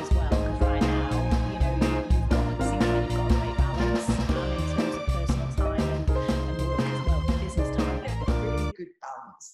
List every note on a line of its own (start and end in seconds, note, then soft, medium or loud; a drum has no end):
0.00 0.28 G4 medium
0.00 0.28 D#5 medium
0.00 0.28 A#5 medium
0.11 0.19 F#1 medium
0.11 kick loud
0.11 closed hi-hat medium
0.22 0.30 G1 medium
0.31 0.54 G#1 loud
0.31 0.48 D#4 medium
0.31 2.27 D#4 medium
0.31 0.48 G#4 medium
0.31 0.48 C5 medium
0.31 2.27 C5 medium
0.31 0.48 D#5 medium
0.31 2.27 G#5 medium
0.31 kick loud
0.31 snare loud
0.31 closed hi-hat loud
0.60 0.77 G1 medium
0.60 1.16 D#4 medium
0.60 1.16 G#4 medium
0.60 1.16 C5 medium
0.60 1.16 F5 medium
0.60 kick medium
0.60 closed hi-hat medium
0.81 1.04 C2 medium
0.81 0.99 D#4 medium
0.81 0.99 G#4 medium
0.81 1.00 C5 medium
0.81 snare loud
0.81 closed hi-hat loud
1.11 1.49 A#1 medium
1.11 closed hi-hat medium
1.31 kick loud
1.31 snare loud
1.31 closed hi-hat medium
1.60 1.98 C2 medium
1.60 kick medium
1.60 closed hi-hat medium
1.81 1.98 D#4 medium
1.81 1.99 G#4 medium
1.81 1.99 C5 loud
1.81 snare loud
1.81 closed hi-hat loud
2.10 2.26 A1 medium
2.10 kick loud
2.10 closed hi-hat medium
2.30 2.53 A#1 loud
2.30 2.47 D4 medium
2.30 2.47 F4 medium
2.30 4.25 F4 medium
2.30 2.47 A#4 medium
2.30 2.47 D5 medium
2.30 4.25 D5 medium
2.30 4.25 A#5 medium
2.30 kick loud
2.30 snare loud
2.30 closed hi-hat loud
2.59 2.75 G#1 medium
2.59 2.64 C4 medium
2.59 3.15 F4 medium
2.59 3.15 A#4 medium
2.59 3.15 F5 medium
2.59 closed hi-hat medium
2.65 3.18 D4 medium
2.80 3.03 A#1 loud
2.80 2.98 F4 medium
2.80 2.98 A#4 loud
2.80 2.98 D5 loud
2.80 snare loud
2.80 closed hi-hat loud
3.09 3.47 A#1 medium
3.09 closed hi-hat medium
3.29 kick loud
3.29 snare loud
3.29 closed hi-hat medium
3.58 3.75 C2 medium
3.58 kick medium
3.58 closed hi-hat medium
3.79 3.91 A#1 medium
3.79 3.97 F4 medium
3.79 3.97 A#4 medium
3.79 3.97 D5 medium
3.79 snare medium
3.94 snare medium
4.08 4.16 A#1 medium
4.08 snare loud
4.18 4.27 B1 medium
4.18 snare medium
4.28 4.51 C2 medium
4.28 4.87 D#4 medium
4.28 4.87 G4 medium
4.28 4.36 A#4 medium
4.28 5.75 D5 medium
4.28 5.75 D6 medium
4.28 kick loud
4.28 snare loud
4.28 crash medium
4.36 4.90 C5 medium
4.58 4.74 D#2 medium
4.58 closed hi-hat medium
4.78 4.96 D#4 medium
4.78 4.97 G4 medium
4.78 4.97 C5 medium
4.78 snare loud
4.78 closed hi-hat medium
4.94 muted fingered electric bass stroke soft
5.07 5.24 C2 medium
5.07 kick medium
5.07 closed hi-hat medium
5.28 5.51 C3 medium
5.28 kick medium
5.28 snare loud
5.28 closed hi-hat medium
5.57 5.74 G1 medium
5.57 5.99 D#4 medium
5.57 5.99 G4 medium
5.57 5.63 D5 medium
5.57 kick medium
5.57 closed hi-hat medium
5.65 6.03 D#5 medium
5.78 6.01 D2 medium
5.78 5.95 D#4 medium
5.78 5.96 G4 medium
5.78 5.96 C5 medium
5.78 snare loud
5.78 closed hi-hat loud
5.93 snare soft
6.07 6.23 C2 medium
6.07 6.85 D#4 medium
6.07 6.84 G#4 medium
6.07 6.13 A#4 medium
6.07 7.71 C5 medium
6.07 7.71 C6 medium
6.07 kick loud
6.07 closed hi-hat medium
6.15 6.88 C5 medium
6.28 6.52 C2 medium
6.28 snare loud
6.28 closed hi-hat loud
6.59 6.74 C2 medium
6.59 closed hi-hat medium
6.78 7.01 C3 medium
6.78 6.95 D#4 medium
6.78 6.96 G#4 medium
6.78 6.96 C5 medium
6.78 snare loud
6.78 closed hi-hat medium
7.07 7.45 D#2 medium
7.07 kick medium
7.07 closed hi-hat medium
7.28 kick medium
7.28 snare loud
7.28 closed hi-hat medium
7.57 7.95 C2 medium
7.57 7.98 D#4 medium
7.57 7.99 G#4 medium
7.57 7.99 D5 medium
7.57 kick medium
7.57 closed hi-hat medium
7.78 7.95 D#4 medium
7.78 7.88 D#4 medium
7.78 7.95 G#4 medium
7.78 7.95 C5 loud
7.78 7.88 D#5 medium
7.78 snare loud
7.78 closed hi-hat loud
7.87 7.94 F4 medium
7.87 7.94 F5 medium
7.95 8.07 G4 medium
7.95 8.07 G5 medium
8.05 8.23 A1 medium
8.05 8.10 G#4 medium
8.05 8.10 G#5 medium
8.05 closed hi-hat medium
8.10 8.20 A#4 medium
8.10 8.20 A#5 medium
8.21 8.28 C5 medium
8.21 8.28 C6 medium
8.26 8.56 A#1 medium
8.26 8.72 D4 medium
8.26 8.72 F4 medium
8.26 8.72 A#4 medium
8.26 8.72 D5 medium
8.26 8.72 D6 loud
8.26 kick loud
8.26 snare medium
8.26 closed hi-hat loud
8.56 8.72 D2 medium
8.56 closed hi-hat medium